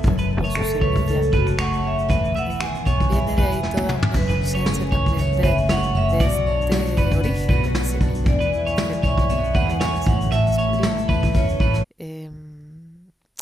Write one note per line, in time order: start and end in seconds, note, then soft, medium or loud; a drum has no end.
0.00 0.56 A4 medium
0.00 shaker medium
0.04 0.77 F#1 loud
0.04 2.10 F#2 medium
0.04 kick loud
0.18 0.29 B4 medium
0.18 shaker soft
0.30 0.81 A3 medium
0.44 0.55 C#5 medium
0.44 shaker soft
0.55 1.31 A4 medium
0.55 0.82 A4 medium
0.55 finger snap loud
0.55 shaker medium
0.71 shaker medium
0.81 1.29 C#2 medium
0.81 1.57 A3 medium
0.81 1.08 B4 medium
0.81 1.19 C#5 medium
0.81 kick medium
0.96 kick medium
0.96 shaker soft
1.08 1.82 C#4 medium
1.08 1.31 A4 medium
1.08 shaker medium
1.22 shaker medium
1.32 2.06 F#1 loud
1.32 1.46 F#4 medium
1.32 2.15 A4 medium
1.32 1.46 B4 medium
1.32 kick loud
1.32 shaker soft
1.47 finger snap soft
1.47 shaker medium
1.58 2.15 A3 medium
1.58 1.96 C#5 medium
1.58 1.86 F#5 medium
1.58 finger snap loud
1.58 shaker medium
1.73 shaker medium
1.83 2.15 C#4 medium
1.87 2.39 E5 medium
1.99 shaker medium
2.09 2.83 E1 loud
2.09 4.15 E3 medium
2.09 2.34 B4 loud
2.09 kick loud
2.09 shaker medium
2.25 shaker soft
2.34 2.84 B3 medium
2.34 2.60 E5 medium
2.34 shaker soft
2.38 2.63 F#5 medium
2.50 shaker soft
2.60 3.37 G#4 medium
2.60 3.86 G#5 medium
2.60 finger snap loud
2.60 shaker medium
2.75 shaker medium
2.85 3.34 B1 medium
2.85 3.61 B3 medium
2.85 3.24 C#5 medium
2.85 kick medium
2.85 shaker medium
3.00 kick medium
3.00 shaker soft
3.11 3.88 E4 medium
3.11 kick loud
3.11 shaker medium
3.27 shaker medium
3.38 4.11 E1 medium
3.38 4.14 G#4 medium
3.38 3.52 B4 medium
3.38 kick medium
3.52 shaker medium
3.63 4.20 B3 medium
3.63 snare medium
3.77 high tom medium
3.89 4.21 E4 medium
3.89 mid tom medium
4.03 floor tom medium
4.14 4.88 F#1 loud
4.14 6.20 F#2 medium
4.14 4.65 G#4 medium
4.14 5.22 B4 medium
4.14 kick loud
4.14 crash medium
4.29 4.40 B4 medium
4.29 shaker soft
4.41 4.90 C#4 medium
4.41 tambourine soft
4.55 4.66 C#5 medium
4.55 shaker soft
4.66 5.42 G#4 medium
4.66 snare loud
4.66 tambourine medium
4.66 shaker medium
4.81 shaker medium
4.91 5.40 C#2 medium
4.91 5.93 C#4 medium
4.91 5.30 C#5 medium
4.91 kick medium
4.91 tambourine soft
5.06 kick medium
5.06 shaker medium
5.17 5.68 A3 medium
5.17 5.45 C#5 medium
5.17 tambourine medium
5.17 shaker medium
5.33 shaker medium
5.43 5.91 F#1 loud
5.43 6.20 G#4 medium
5.43 5.57 B4 medium
5.43 5.71 E5 medium
5.43 kick loud
5.43 tambourine soft
5.43 shaker medium
5.58 shaker medium
5.69 6.26 A3 medium
5.69 6.07 C#5 medium
5.69 5.97 F#5 loud
5.69 snare loud
5.69 tambourine medium
5.69 shaker medium
5.83 shaker medium
5.95 6.19 F#1 loud
5.95 6.26 C#4 medium
5.95 6.23 E5 medium
5.95 tambourine soft
6.09 shaker medium
6.20 6.94 B1 loud
6.20 8.26 B2 medium
6.20 6.72 F#4 medium
6.20 6.47 D5 loud
6.20 7.28 D5 loud
6.20 kick loud
6.20 tambourine soft
6.20 shaker medium
6.34 shaker soft
6.46 6.97 D4 medium
6.46 6.71 C#5 medium
6.46 tambourine soft
6.61 shaker soft
6.71 7.48 F#4 medium
6.71 snare loud
6.71 tambourine medium
6.71 shaker medium
6.86 shaker medium
6.97 7.45 F#1 medium
6.97 7.99 D4 medium
6.97 7.35 B4 medium
6.97 kick medium
6.97 tambourine soft
6.97 shaker medium
7.12 kick medium
7.12 shaker medium
7.23 7.76 B3 medium
7.23 7.97 B4 medium
7.23 tambourine medium
7.23 shaker medium
7.38 shaker medium
7.49 7.97 B1 loud
7.49 8.26 F#4 medium
7.49 7.63 B4 medium
7.49 kick loud
7.49 tambourine soft
7.63 snare soft
7.63 shaker medium
7.75 8.32 B3 medium
7.75 snare loud
7.75 tambourine medium
7.75 shaker medium
7.89 shaker medium
8.01 8.24 B1 loud
8.01 8.32 D4 medium
8.01 kick medium
8.01 tambourine soft
8.01 shaker soft
8.15 shaker medium
8.26 8.99 E2 loud
8.26 11.76 E3 medium
8.26 8.77 G#4 medium
8.26 9.33 D5 medium
8.26 kick loud
8.26 shaker medium
8.40 8.51 B4 medium
8.40 shaker soft
8.53 9.03 E4 medium
8.53 shaker soft
8.67 8.77 C#5 medium
8.67 shaker soft
8.78 9.53 G#4 medium
8.78 snare loud
8.78 tambourine medium
8.78 shaker medium
8.92 shaker medium
9.03 9.51 B1 medium
9.03 10.57 E4 medium
9.03 9.41 C#5 medium
9.03 kick medium
9.03 tambourine soft
9.03 shaker medium
9.18 kick medium
9.18 shaker soft
9.29 9.79 B3 medium
9.29 9.56 E5 medium
9.29 tambourine medium
9.29 shaker medium
9.44 shaker medium
9.54 10.02 E2 medium
9.54 10.11 G#4 medium
9.54 9.68 B4 medium
9.54 9.81 F#5 loud
9.54 kick medium
9.54 tambourine medium
9.69 snare soft
9.69 shaker medium
9.80 10.11 B3 medium
9.80 10.18 C#5 medium
9.80 10.07 G#5 medium
9.80 snare loud
9.80 tambourine medium
9.80 shaker medium
9.96 shaker medium
10.06 11.05 A1 loud
10.06 10.30 A2 medium
10.06 10.33 F#5 medium
10.06 kick loud
10.06 tambourine soft
10.06 shaker soft
10.21 shaker medium
10.32 11.85 A2 medium
10.32 10.83 A4 medium
10.32 10.56 E5 medium
10.32 11.38 E5 loud
10.32 tambourine soft
10.32 shaker medium
10.47 shaker soft
10.57 11.09 E4 medium
10.57 10.82 C#5 medium
10.57 tambourine soft
10.57 shaker soft
10.73 shaker soft
10.83 11.61 A4 medium
10.83 snare loud
10.83 tambourine medium
10.83 shaker medium
10.98 shaker medium
11.09 11.56 E2 medium
11.09 11.85 E4 medium
11.09 11.46 B4 medium
11.09 kick medium
11.09 tambourine soft
11.23 kick medium
11.23 shaker soft
11.34 11.85 C#4 medium
11.34 11.85 C#5 medium
11.34 kick medium
11.34 tambourine medium
11.34 shaker medium
11.49 shaker medium
11.60 11.85 A1 loud
11.60 11.85 A4 medium
11.60 11.74 B4 medium
11.60 kick medium
11.60 tambourine soft
11.74 snare soft
11.74 shaker medium